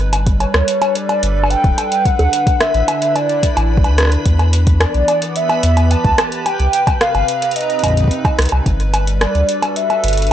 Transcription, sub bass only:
0.00 0.45 G1 loud
0.54 0.62 D2 medium
1.23 1.55 G1 loud
1.64 1.72 D1 loud
2.19 2.28 D2 loud
2.74 2.83 A1 medium
3.57 3.86 A1 loud
3.84 4.17 D2 loud
4.26 4.86 E2 medium
4.95 5.03 B1 medium
5.63 5.96 E2 loud
6.05 6.13 D2 loud
6.60 6.68 C2 loud
7.15 7.23 G1 medium
8.39 8.47 C2 loud
8.52 8.61 C2 loud
8.66 9.26 G1 loud
9.35 9.43 D2 medium
10.04 10.32 G1 loud

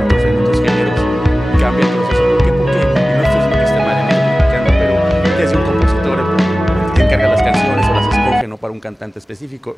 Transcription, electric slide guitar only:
0.10 0.67 B4 medium
0.67 2.10 A4 medium
2.10 2.64 B4 medium
2.67 2.97 C#5 medium
2.96 3.23 D#5 medium
3.23 3.50 E5 medium
3.51 3.79 E5 medium
3.80 4.11 G#5 loud
4.09 4.63 E5 medium
4.66 5.26 D#5 medium
5.24 6.64 C#5 medium
7.00 7.18 D#5 medium
7.19 7.37 E5 medium
7.38 7.56 F#5 medium
7.56 7.75 G#5 medium
7.77 7.95 A5 medium
7.95 8.13 B5 medium
8.13 8.32 G#5 medium
8.32 8.41 F#5 medium

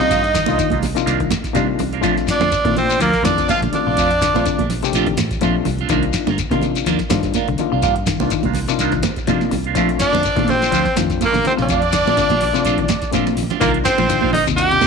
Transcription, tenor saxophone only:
0.00 0.81 D#4 loud
2.31 2.74 D4 medium
2.78 2.99 C4 medium
3.02 3.26 A#3 loud
3.25 3.49 D4 medium
3.50 3.61 F4 loud
3.75 4.66 D4 loud
10.02 10.51 D4 loud
10.50 10.97 C4 loud
11.25 11.46 A#3 medium
11.47 11.53 C4 medium
11.62 13.12 D4 loud
13.60 13.72 A#3 medium
13.85 14.31 C4 loud
14.33 14.44 D#4 loud
14.57 14.86 G4 loud

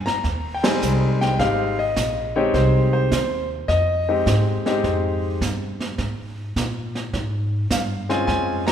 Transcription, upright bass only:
0.07 muted upright bass stroke soft
0.24 0.80 D#2 medium
0.83 1.38 C2 medium
1.39 1.95 G#1 medium
1.96 2.52 A#1 medium
2.54 3.10 C2 medium
3.11 3.67 D#2 medium
3.68 4.25 F2 medium
4.26 4.82 G#2 medium
4.84 5.40 F2 medium
5.41 5.97 G2 medium
5.98 6.54 G#2 medium
6.56 7.12 A#2 medium
7.14 7.69 G#2 medium
7.70 8.26 G2 medium
8.28 8.72 F2 medium

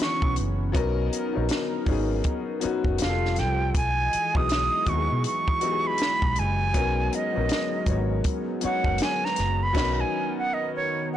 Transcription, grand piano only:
0.00 0.76 D#3 medium
0.00 0.77 E3 medium
0.00 0.73 B3 medium
0.00 0.74 C#4 medium
0.00 0.76 D#4 medium
0.00 0.65 F#4 medium
0.00 0.77 G#4 medium
0.72 1.25 F#3 loud
0.72 1.26 B3 loud
0.72 1.26 C#4 loud
0.72 1.27 D#4 medium
0.77 1.27 A#4 loud
1.33 1.81 F#3 medium
1.33 1.81 B3 medium
1.33 1.82 C#4 medium
1.33 1.82 D#4 medium
1.37 1.83 A#4 medium
1.86 2.54 F#3 medium
1.86 2.55 B3 medium
1.86 2.55 C#4 medium
1.86 2.56 D#4 medium
1.90 2.56 G#4 medium
2.60 2.99 F#3 medium
2.60 2.99 B3 medium
2.60 3.00 C#4 medium
2.60 3.00 D#4 medium
2.65 3.01 F#4 medium
2.98 3.67 G3 medium
2.98 3.67 C4 medium
2.98 3.68 F4 medium
2.98 3.68 G4 medium
3.02 3.09 G#4 medium
3.09 3.72 A4 medium
4.33 4.81 F#3 medium
4.33 4.81 B3 medium
4.33 4.82 D#4 medium
4.33 4.83 E4 medium
4.38 4.83 G#4 medium
4.86 5.54 F#3 medium
4.86 5.55 B3 medium
4.86 5.55 D#4 medium
4.86 5.56 E4 medium
4.90 4.97 F#4 medium
4.97 5.59 G#4 medium
5.60 6.63 F#3 medium
5.60 6.63 B3 medium
5.60 6.64 D#4 medium
5.60 6.64 E4 medium
5.65 5.71 G4 medium
5.71 6.68 G#4 medium
6.73 7.25 F#3 loud
6.73 7.26 B3 loud
6.73 7.27 C#4 medium
6.73 7.27 D#4 medium
6.77 7.28 A#4 loud
7.33 7.81 F#3 medium
7.33 7.81 B3 medium
7.33 7.82 C#4 medium
7.33 7.82 D#4 medium
7.37 7.83 A#4 medium
7.86 8.54 F#3 medium
7.86 8.54 B3 medium
7.86 8.55 C#4 medium
7.86 8.56 D#4 medium
7.90 8.56 C#5 medium
8.60 9.71 F#3 medium
8.60 9.73 B3 medium
8.60 9.74 C#4 medium
8.60 9.75 D#4 medium
8.65 9.76 C#5 medium
9.73 10.01 F#3 loud
9.73 10.01 B3 loud
9.73 10.02 C#4 loud
9.73 10.03 D#4 loud
9.77 10.03 A#4 medium

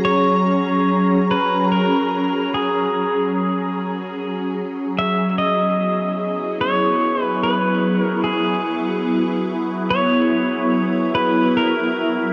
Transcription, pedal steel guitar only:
0.05 1.31 C#5 loud
1.31 1.71 B4 medium
1.72 2.55 A#4 medium
2.54 4.54 G#4 medium
4.99 5.38 E5 loud
5.38 6.61 D#5 loud
6.61 7.23 C#5 medium
7.23 7.43 B4 medium
7.43 8.01 B4 medium
8.01 8.29 A#4 medium
8.24 9.45 G#4 medium
9.90 11.14 C#5 loud
11.15 11.56 B4 medium
11.57 12.33 A#4 loud

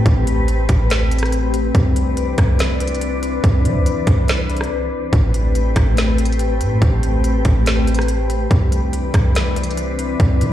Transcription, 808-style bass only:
0.06 0.67 A1 loud
0.69 1.71 A1 loud
1.75 2.36 C2 loud
2.38 3.40 C2 loud
3.44 3.66 C2 loud
3.65 3.77 G3 loud
3.76 3.86 C2 loud
4.07 4.68 C2 loud
5.13 5.74 A1 loud
5.76 6.62 A1 loud
6.61 6.81 A2 loud
6.82 7.43 A1 loud
7.45 8.47 A1 loud
8.51 9.12 C2 loud
9.14 10.16 C2 loud
10.20 10.43 C2 loud
10.41 10.52 G3 loud

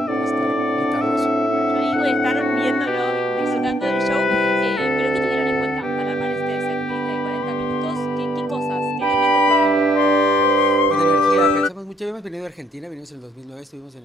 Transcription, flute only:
0.09 0.55 F#5 soft
0.57 1.47 F#5 soft
1.49 2.39 F#5 soft
2.40 2.86 F#5 soft
3.34 3.80 G5 soft
3.81 4.28 G5 soft
4.29 4.77 G5 soft
4.78 5.28 F#5 soft
5.29 5.81 F#5 soft
5.82 6.36 G5 soft
6.37 6.79 G5 soft
6.89 7.44 B5 soft
7.43 7.97 C6 soft
7.96 8.48 B5 soft
8.48 8.97 A5 medium
9.01 9.64 B5 loud
9.96 10.92 C6 medium
10.91 11.39 D6 medium
11.38 11.65 E6 medium
11.63 11.70 F#6 medium

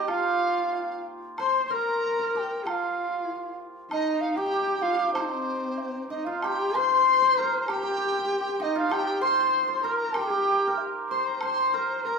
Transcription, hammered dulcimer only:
0.00 1.60 A#3 medium
0.00 1.62 C4 medium
0.00 2.44 D#4 medium
0.00 2.35 G4 medium
0.08 2.65 F4 medium
1.39 4.03 C5 medium
1.70 2.19 A#4 medium
2.19 5.02 A#4 medium
2.35 4.37 G4 medium
2.66 6.02 F4 medium
3.92 5.08 D#4 medium
4.37 4.46 G4 medium
4.46 4.53 G4 medium
4.54 4.61 G4 medium
4.61 4.66 G4 soft
4.67 4.75 G4 medium
4.75 4.81 G4 soft
4.81 4.88 G4 medium
4.89 4.95 G4 soft
4.96 5.02 G4 medium
5.03 6.43 G4 medium
5.08 6.10 D#4 soft
5.15 9.15 C4 medium
6.10 8.59 D#4 medium
6.26 8.75 F4 medium
6.44 7.69 G4 medium
6.75 7.21 C5 medium
7.22 9.21 C5 medium
7.38 9.84 A#4 medium
7.70 7.76 G4 medium
7.76 7.83 G4 medium
7.83 7.90 G4 medium
7.90 7.98 G4 medium
7.98 8.05 G4 medium
8.05 8.11 G4 medium
8.12 8.18 G4 medium
8.19 8.25 G4 medium
8.26 8.32 G4 medium
8.32 8.40 G4 medium
8.41 8.49 G4 medium
8.49 8.89 G4 medium
8.60 12.19 D#4 medium
8.76 12.12 F4 medium
8.89 10.14 G4 medium
9.21 9.67 C5 medium
9.68 11.11 C5 medium
9.84 10.67 A#4 medium
10.15 10.20 G4 medium
10.21 10.29 G4 medium
10.30 10.37 G4 medium
10.38 10.45 G4 medium
10.45 10.51 G4 medium
10.51 12.19 G4 medium
10.67 11.73 A#4 medium
11.11 11.42 C5 medium
11.43 12.19 C5 medium
11.74 12.06 A#4 medium
12.06 12.19 A#4 medium

